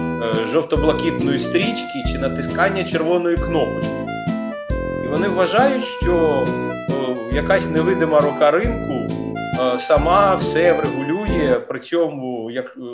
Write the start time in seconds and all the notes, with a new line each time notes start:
Already playing: E2 B3 E4 G4 B4
0.32 B3 E4 G4, snare, closed hi-hat
0.76 B1 B4, kick, closed hi-hat
1.19 B3 D4 F4, snare, closed hi-hat
1.44 D5
1.61 B3 D4 F4 F5, snare, closed hi-hat
2.04 E2 E5, kick, closed hi-hat
2.48 G#3 B3 E4, snare, closed hi-hat
2.91 G#3 B3 E4, snare, closed hi-hat
3.36 A1 C5, kick, closed hi-hat
3.81 A3 C4 E4, snare, closed hi-hat
4.07 F5
4.26 A3 C4 E4 E5, snare, closed hi-hat
4.51 D5
4.70 F1 C5, kick, closed hi-hat
5.14 A3 C4 F4 B4, snare, closed hi-hat
5.38 A4
5.58 A3 C4 F4 C5, snare, closed hi-hat
5.81 B4
6.01 B1 B4, kick, closed hi-hat
6.45 B3 D#4 F#4, snare, closed hi-hat
6.69 E5
6.88 B3 D#4 F#4 D#5, snare, closed hi-hat
7.14 C#5
7.31 E2 B4, kick, closed hi-hat
7.75 B3 E4 G4 B4, snare, closed hi-hat
8.19 B3 E4 G4 E5, snare, closed hi-hat
8.64 A1 E5, kick, closed hi-hat
9.08 C4 E4 A4, snare, closed hi-hat
9.35 F5
9.53 C4 E4 A4 G5, snare, closed hi-hat
9.97 D2 F5, kick, closed hi-hat
10.40 D4 F4 A4, snare, closed hi-hat
10.65 G5
10.84 D4 F4 A4 A5, snare, closed hi-hat
11.27 E2 C4 E4 A4 C5, kick, closed hi-hat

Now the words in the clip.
е, жовто-блакитної стрічки чи натискання червоної кнопочки. І вони вважають, що якась невидима рука ринку е, сама все врегулює, при цьому як